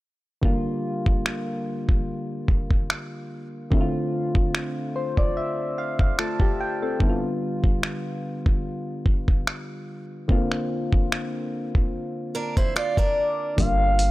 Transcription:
0.42 D3 G3 A#3 F4, kick
1.06 kick
1.26 finger snap
1.89 kick
2.48 kick
2.71 kick
2.90 finger snap
3.71 D3 A3 C4 E4, kick
3.81 F4
4.35 kick
4.55 finger snap
4.96 C5
5.17 D5, kick
5.37 E5
5.78 F5
5.99 F5, kick
6.19 A3 F4 A5, finger snap
6.40 G4, kick
6.61 G5
6.82 C4 A4
6.99 D3 G3 B3 E4, kick
7.09 F4
7.64 kick
7.83 finger snap
8.46 kick
9.06 kick
9.28 kick
9.47 finger snap
10.28 D3 A#3 C4 F4, kick
10.52 finger snap
10.93 kick
11.12 finger snap
11.75 kick
12.35 D4 A#4
12.57 E4 C5, kick
12.76 F4 D5, finger snap
12.97 D4 A#4, kick
13.57 G1 D3 G3 A#3 F4 F5, kick, closed hi-hat
13.99 closed hi-hat

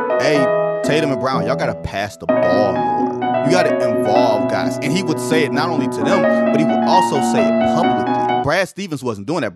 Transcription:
0.00 A4
0.10 F#4 D#5
0.23 D#4
0.35 E3 E4 G#4 D#5
0.84 B2 E5
1.33 E2
2.29 B2 D#4 F#4 D#5
2.36 C#5
2.43 D#5
2.52 B2
2.76 B2 G#5
2.99 B2
3.22 B2 F#5
3.34 E5
3.46 B2
3.58 D#5
3.68 B2 C#5
3.81 D#5
3.93 B2
4.05 F#5
4.16 B2 C#4 E4 E5
4.40 B2
4.63 B2
4.85 B2
5.08 B2
5.32 B2
5.54 B2
5.78 B2
6.01 A#2 C#4 F#4
6.12 C#5
6.24 A#2 D#5
6.46 A#2 E5
6.69 A#2 F#5
6.82 G#5
6.93 A#2 A#5
7.15 A#2 F#5
7.38 A#2 E5
7.61 A#2 F#5
7.83 B2 D#4 F#4 F#5
8.07 B2 G#5
8.29 B2 F#5

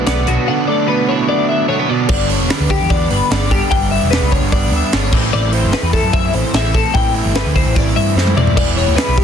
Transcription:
Already playing: D3 A3 E4
0.07 B1 B2 F#3 B3 D4 D5, snare, closed hi-hat
0.27 B1 B2 F#3 B3 D4 F#4, closed hi-hat
0.47 B2 D3 F#3 B3 D4 F#5
0.68 F#3 A3 B3 D4 D5
0.88 B2 F#3 B3 D4 B4
1.08 F#3 B3 D4 E4 C#5
1.29 A3 D5
1.49 E4 E5
1.68 B2 F#3 A3 B3 D4 C#5
1.79 B3
1.88 B2 F#3 B3 D4 D5
2.09 G1 G2 D3 G3 B3 D4 D5, kick, crash
2.29 G3 B3 D4 C#5, open hi-hat
2.40 E1
2.49 G2 D3 G3 B3 D4 B4, snare, open hi-hat
2.60 D2
2.69 G3 B3 D4 G4, kick, open hi-hat
2.81 E2
2.90 D5, kick, open hi-hat
3.11 G1 B4, open hi-hat
3.31 G1 D3 G3 B3 D4 D5, snare, open hi-hat
3.51 G1 G3 B3 D4 G4, kick, open hi-hat
3.71 G1 G2 D3 G3 B3 D4 G5, kick, open hi-hat
3.91 G3 B3 D4 E5, open hi-hat
4.03 E1
4.11 G2 D3 G3 D4 B4, snare, open hi-hat
4.15 B3
4.22 C#2
4.31 G3 B3 D4 C#5, kick, open hi-hat
4.42 G1
4.52 D5, kick, open hi-hat
4.72 D2 E5, open hi-hat
4.93 G1 D3 G3 B3 D4 C#5, snare, open hi-hat
5.13 A1 A2 E3 A3 C4 E4 D5, kick, crash
5.33 A1 A2 E3 A3 C4 E4 D5
5.53 A3 C4 E4 C5, open hi-hat
5.63 G1
5.73 A2 E3 A3 C4 E4 B4, snare
5.83 E2
5.93 A3 C4 E4 A4, kick, open hi-hat
6.03 F#2
6.13 E5, kick, open hi-hat
6.33 A1 C5, open hi-hat
6.53 A1 E3 A3 C4 E4 E5, snare, open hi-hat
6.74 A3 C4 E4 A4, kick, open hi-hat
6.94 A1 A2 E3 A3 C4 E4 G5, kick, open hi-hat
7.15 A3 C4 E4 E5, open hi-hat
7.25 G1
7.35 A2 E3 A3 C4 E4 B4, snare, open hi-hat
7.46 D2
7.55 A3 C4 E4 C5, kick, open hi-hat
7.66 A1
7.75 D5, kick, open hi-hat
7.96 G2 E5, open hi-hat
8.16 F#2 E3 A3 C4 E4 C5, snare
8.27 high tom
8.36 E2 A3 C4 E4 D5, mid tom
8.47 floor tom
8.56 E1 E3 G3 B3 E4 D5, kick, crash
8.76 G3 B3 E4 C#5, open hi-hat
8.88 D2
8.96 E3 G3 B3 E4 B4, snare, open hi-hat
9.08 B1
9.17 G3 B3 E4 G4, kick, open hi-hat

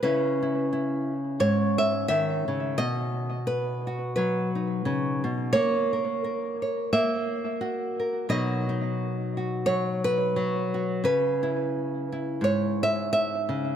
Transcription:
0.03 C#3 C#4 E4 B4
0.42 E4
0.73 E4
1.40 G#2 C#5
1.78 E5
2.08 D#3 E5
2.48 C#3
2.78 B2 D#5
3.47 B4
3.87 F#4
4.16 F#3 B4
4.55 D#4
4.85 C#3
5.24 B2
5.53 A#3 C#5
5.93 A#4
6.24 A#4
6.62 C#5
6.93 A#3 E5
7.61 F#4
8.00 A#4
8.29 B2 F#3 D#4 F#4 D#5
8.69 D#4
9.37 F#4
9.66 F#3 C#5
10.04 B4
10.36 F#3
10.74 F#4
11.04 C#3 B4
11.43 E4
12.12 E4
12.41 G#2 C#5
12.83 E5
13.13 E5
13.49 C#3

